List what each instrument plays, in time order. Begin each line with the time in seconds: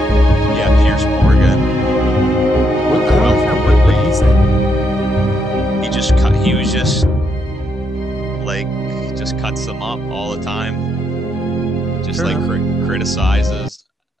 Already playing: trombone section D#3 G#3, cello section D#4, pipe organ D#4 G#4 C#5 G#5, french horn section G#4 C#5, viola section C#5, violin section D#5 G#5
0.10 double bass section C#2, viola section G#4, taiko
0.29 double bass section C#2, viola section D#4, taiko low-mid
0.48 double bass section C#2, viola section C#4
0.66 double bass section C#2, viola section G#4, taiko
0.85 double bass section C#2, viola section D#4, taiko low-mid
1.22 double bass section C2, timpani C3, trombone section G#3, cello section C4, pipe organ F#4 C5, french horn section F#4 C5, viola section G#4 D#5, violin section C5, taiko
1.41 double bass section C2, viola section F#4, taiko low-mid
1.79 double bass section C2, viola section F#4
1.97 double bass section C2, viola section G#4, violin section F#5
2.16 double bass section C2, viola section F#4, taiko low-mid
2.53 double bass section C2, viola section G#4
2.71 cello section D#4, violin section D#5
2.91 double bass section C2, viola section D#4
3.10 double bass section C2, viola section G#4, taiko
3.28 double bass section C2, viola section F#4, taiko low-mid
3.47 double bass section C2, viola section D#4
3.66 double bass section C2, viola section G#4, taiko
3.85 double bass section C2, viola section F#4, taiko low-mid
4.22 double bass section C2, timpani C3, trombone section D#3 G3, cello section G3, pipe organ D#4 G4 G5, viola section G4, violin section G4 G5, french horn section G4, taiko
4.41 double bass section C2, viola section D#4, taiko low-mid
4.79 double bass section C2, viola section D#4
4.97 double bass section C2, viola section G4
5.15 double bass section C2, viola section D#4, taiko low-mid
5.52 double bass section C2, viola section G4
5.91 double bass section C2, viola section C4
6.09 double bass section C2, viola section G4, taiko
6.28 double bass section C2, viola section D#4, taiko low-mid
6.47 double bass section C2, viola section C4, taiko high
6.65 double bass section C2, viola section G4, taiko high
6.84 double bass section C2, viola section D#4, taiko mid
7.02 taiko low
7.21 double bass section C2, cello section C2, trombone section D#3 G3, french horn section C4 G4, viola section D#4, violin section D#5 C6, taiko
7.59 viola section G4, violin section C5 G5
7.97 viola section D#4, violin section D#5 C6
8.34 viola section G4, violin section C5 G5
8.71 viola section D#4, violin section D#5 C6
9.08 viola section G4, violin section C5 G5
9.45 viola section D#4, violin section D#5 C6
9.84 viola section G4, violin section C5 G5
10.21 double bass section F1, cello section F2, trombone section C3 G#3, french horn section F4, viola section G#4, violin section C5 F5
10.58 viola section F4, violin section G#4 G#5
10.96 viola section G#4, violin section C5 F5
11.34 viola section F4, violin section G#4 G#5
11.72 viola section G#4, violin section C5 F5
12.08 viola section F4, violin section G#4 G#5
12.45 viola section G#4, violin section C5 F5
12.81 violin section G#4
12.85 viola section F4, violin section G#5
13.21 double bass section C2, cello section C2, trombone section G3, french horn section C4 D#4, viola section C4, violin section C5 D#5, taiko
13.58 viola section D#4, violin section D#5 G5